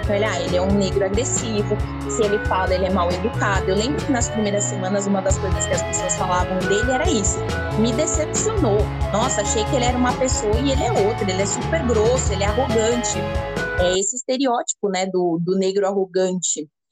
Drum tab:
CC |----------------|----------------|----------------|x---------------|
HH |x-x-x-x-x-x-x-x-|x-x-x-x-x-x-x-x-|x-x-x-x---------|--x-x-x-x-x-x-x-|
SD |----o-----o-o---|----o-------o---|----o-----------|----o-------o---|
BD |o-----o-o-o-----|o-----o-o-------|o-----o---------|o-o-------o---o-|

CC |----------------|----------------|----------------|x---------------|
HH |x-x-x-x-x-x-x-x-|x-x-x-x-x-x-x-x-|x-x-x-x---------|--x-x-x-x-x-x-x-|
SD |----o-------o---|----o-------o---|----o---ooo--ooo|----o-----o-o---|
BD |o-o-------o---o-|o-o-------o---o-|o-o-------------|o-o-------o---o-|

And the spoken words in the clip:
Então, ele, ah, ele é um negro agressivo, se ele fala, ele é mal educado. Eu lembro que nas primeiras semanas, uma das coisas que as pessoas falavam dele era isso. Me decepcionou. Nossa, achei que ele era uma pessoa e ele é outra, ele é super grosso, ele é arrogante. É esse estereótipo, né, do, do negro arrogante.